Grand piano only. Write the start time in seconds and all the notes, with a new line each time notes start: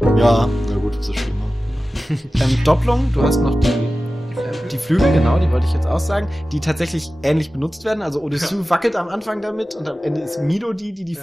0.01 G#3 B3 D#4
0.05 F#4 A#4
3.18 G#3 B3 D4
3.22 F4 A#4
3.64 D5
4.37 B4
4.99 D#2 D#3 F4 F#4 C#5